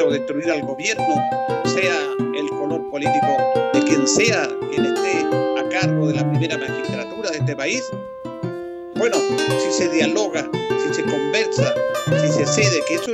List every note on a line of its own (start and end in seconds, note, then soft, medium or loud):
0.10 0.58 C4 medium
0.10 0.95 C5 soft
0.44 0.98 G5 soft
0.62 1.10 E4 medium
0.96 1.16 C5 soft
0.96 1.67 G5 medium
1.15 1.62 G3 medium
1.15 1.31 D#5 medium
1.32 2.01 C5 medium
1.48 1.66 E4 soft
1.48 1.64 A#4 medium
1.65 2.15 E4 medium
1.65 1.82 G4 medium
1.83 2.87 G4 medium
2.19 2.67 C4 medium
2.19 2.69 E4 soft
2.52 3.05 G5 soft
2.70 3.18 E4 medium
3.04 3.22 C5 soft
3.04 3.75 G5 loud
3.22 3.70 G3 medium
3.22 3.38 D#5 medium
3.38 4.08 C5 medium
3.55 3.74 A#4 medium
3.73 4.07 D4 medium
3.73 3.88 G4 medium
3.89 4.95 G4 medium
4.27 4.75 F3 medium
4.27 4.76 F4 medium
4.62 5.12 A4 soft
4.77 5.28 A3 medium
4.77 4.96 F4 medium
4.96 5.63 G4 medium
5.13 6.33 D#4 soft
5.13 5.31 A4 medium
5.31 5.79 C3 medium
5.31 6.34 C5 loud
5.65 6.33 F4 soft
5.82 6.14 D#3 medium
6.15 6.34 D3 medium
6.34 6.83 C3 medium
6.34 7.04 A4 medium
6.52 6.67 G4 medium
6.68 6.83 E4 soft
6.68 6.84 G4 medium
6.84 7.70 E4 medium
6.88 7.36 G3 medium
7.40 7.88 C3 medium
7.74 9.31 C5 soft
7.92 8.40 G3 medium
8.25 8.42 E4 soft
8.43 8.91 F3 medium
8.43 8.96 F4 soft
8.96 9.44 A3 medium
8.96 9.13 F4 medium
9.13 9.80 G4 medium
9.29 9.38 C4 soft
9.29 9.50 A4 medium
9.38 10.33 D#4 soft
9.47 9.96 C3 medium
9.47 10.53 C5 loud
9.81 10.50 F4 soft
10.00 10.48 A3 medium
10.35 10.51 D#4 soft
10.53 11.01 F3 medium
10.53 11.05 A4 medium
10.70 10.87 G4 medium
10.89 11.58 G4 medium
11.05 11.53 A3 medium
11.05 11.58 A4 medium
11.57 12.05 C3 medium
11.57 11.75 D5 loud
11.76 11.94 C5 medium
11.89 12.59 F4 soft
11.94 12.10 D5 loud
12.07 12.40 D#3 medium
12.12 12.28 D5 medium
12.30 12.45 C5 medium
12.40 12.60 D3 medium
12.46 12.62 D5 medium
12.61 13.06 C3 medium
12.61 12.81 D5 medium
12.81 12.97 C5 medium
12.94 13.06 G4 soft
12.94 13.06 D5 medium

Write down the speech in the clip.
o destruir al gobierno, sea el color político de quien sea quien esté a cargo de la primera magistratura de este país, bueno, si se dialoga, si se conversa, si se cede, que eso